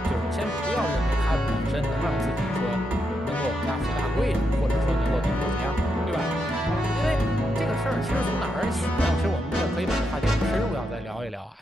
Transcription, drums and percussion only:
0.05 cowbell medium
0.05 high conga medium
0.05 low timbale medium
0.05 low agogo loud
0.23 high conga medium
0.41 cowbell loud
0.41 high conga soft
0.41 low agogo loud
0.58 high conga soft
0.58 low agogo loud
0.76 cowbell medium
0.76 high conga loud
0.76 low timbale medium
0.94 high conga soft
1.12 cowbell loud
1.12 high conga soft
1.12 low agogo loud
1.30 high conga soft
1.48 cowbell medium
1.48 high conga medium
1.48 low timbale medium
1.48 low agogo medium
1.65 high conga medium
1.65 low agogo medium
1.84 cowbell loud
1.84 low agogo loud
2.01 high conga soft
2.01 low agogo medium
2.19 cowbell medium
2.19 high conga loud
2.19 low timbale medium
2.37 cowbell medium
2.37 high conga soft
2.37 low conga loud
2.37 low agogo loud
2.55 cowbell loud
2.55 high conga soft
2.55 low conga medium
2.55 low agogo loud
2.73 high conga soft
2.73 low agogo medium
2.91 cowbell medium
2.91 high conga medium
2.91 low timbale loud
2.91 low agogo loud
3.10 high conga medium
3.27 cowbell loud
3.27 high conga soft
3.27 low agogo medium
3.45 high conga soft
3.45 low agogo loud
3.63 cowbell medium
3.63 high conga loud
3.63 low timbale medium
3.81 high conga soft
3.99 cowbell loud
3.99 high conga soft
3.99 low agogo loud
4.17 high conga soft
4.34 cowbell medium
4.34 high conga loud
4.34 low timbale medium
4.34 low agogo medium
4.52 high conga medium
4.52 low agogo loud
4.70 cowbell loud
4.70 high conga soft
4.70 low agogo loud
4.88 high conga soft
4.88 low agogo medium
5.06 cowbell medium
5.06 high conga loud
5.06 low timbale medium
5.24 cowbell medium
5.24 high conga soft
5.24 low conga medium
5.24 low agogo loud
5.41 cowbell loud
5.41 high conga soft
5.41 low conga medium
5.41 low agogo medium
5.59 high conga soft
5.59 low agogo medium
5.77 cowbell medium
5.77 high conga loud
5.77 low timbale medium
5.77 low agogo loud
5.95 high conga medium
6.13 cowbell loud
6.13 high conga soft
6.13 low agogo medium
6.31 high conga soft
6.31 low agogo loud
6.49 cowbell medium
6.49 high conga loud
6.49 low timbale medium
6.67 high conga soft
6.84 cowbell loud
6.84 high conga soft
6.84 low agogo loud
7.03 high conga soft
7.20 cowbell medium
7.20 high conga loud
7.20 low timbale medium
7.20 low agogo medium
7.38 high conga medium
7.38 low agogo medium
7.56 cowbell loud
7.56 low agogo loud
7.74 high conga soft
7.74 low agogo medium
7.91 cowbell medium
7.91 high conga loud
7.91 low timbale medium
8.09 cowbell medium
8.09 high conga soft
8.09 low conga medium
8.09 low agogo loud
8.27 cowbell loud
8.27 high conga soft
8.27 low conga medium
8.27 low agogo loud
8.45 high conga soft
8.45 low agogo loud
8.63 cowbell medium
8.63 high conga loud
8.63 low timbale medium
8.63 low agogo loud
8.81 high conga medium
8.98 cowbell medium
8.98 high conga loud
8.98 high timbale loud
9.52 cowbell loud
9.52 high conga loud
9.52 high timbale loud
9.87 cowbell loud
9.87 high conga loud
9.87 high timbale loud
10.23 cowbell loud
10.23 high conga loud
10.23 high timbale loud
10.41 low bongo loud
10.41 low conga loud
10.41 low timbale loud

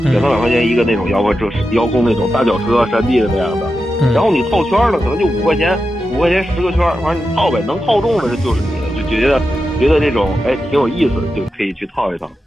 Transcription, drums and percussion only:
1.31 taiko medium
1.55 taiko medium
3.04 taiko medium
3.28 taiko medium
4.77 taiko medium
5.01 taiko loud
6.50 taiko medium
6.74 taiko medium
8.12 taiko mid medium
8.26 taiko high medium
8.38 taiko low medium
8.50 taiko medium
8.50 tam-tam medium
8.64 taiko low-mid soft
9.38 taiko medium
9.75 taiko low-mid medium
9.87 taiko medium
9.99 taiko low-mid medium
10.24 taiko medium
10.36 taiko low-mid medium
11.10 taiko medium

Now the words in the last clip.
嗯两三百块钱一个那种遥控车，遥控那种大脚车、山地的那样的。嗯，然后你套圈呢，可能就五块钱，五块钱十个圈，反正你套呗，能套中的就是你的，就觉得觉得这种哎挺有意思，就可以去套一套。